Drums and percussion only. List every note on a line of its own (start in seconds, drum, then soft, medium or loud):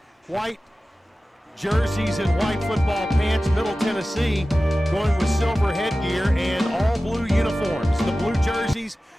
1.71 kick loud
1.71 closed hi-hat medium
1.92 closed hi-hat medium
2.07 closed hi-hat medium
2.25 kick medium
2.25 closed hi-hat medium
2.41 cross-stick medium
2.41 snare loud
2.41 closed hi-hat medium
2.61 closed hi-hat soft
2.76 kick loud
2.76 closed hi-hat medium
2.96 closed hi-hat medium
3.10 kick loud
3.10 closed hi-hat medium
3.31 closed hi-hat soft
3.46 kick medium
3.46 closed hi-hat medium
3.66 closed hi-hat medium
3.81 cross-stick loud
3.81 snare loud
3.81 closed hi-hat loud
4.01 closed hi-hat medium
4.16 closed hi-hat medium
4.36 closed hi-hat medium
4.51 kick loud
4.51 closed hi-hat medium
4.71 closed hi-hat medium
4.86 closed hi-hat medium
5.04 kick medium
5.04 closed hi-hat medium
5.20 cross-stick medium
5.20 snare loud
5.20 closed hi-hat medium
5.41 closed hi-hat medium
5.56 kick loud
5.56 closed hi-hat medium
5.75 closed hi-hat medium
5.91 closed hi-hat medium
6.10 closed hi-hat soft
6.25 kick medium
6.25 closed hi-hat medium
6.45 closed hi-hat medium
6.60 cross-stick medium
6.60 snare loud
6.60 closed hi-hat loud
6.80 kick loud
6.80 closed hi-hat medium
6.95 closed hi-hat medium
7.14 closed hi-hat medium
7.29 kick loud
7.29 closed hi-hat medium
7.50 closed hi-hat medium
7.65 closed hi-hat medium
7.83 kick medium
7.83 closed hi-hat medium
7.99 cross-stick medium
7.99 snare loud
7.99 closed hi-hat medium
8.19 closed hi-hat soft
8.35 kick loud
8.35 closed hi-hat medium
8.54 closed hi-hat medium
8.69 kick loud
8.69 closed hi-hat medium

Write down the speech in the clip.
white jerseys, and white football pants. Middle Tennessee going with silver headgear and all blue uniforms, the blue jerseys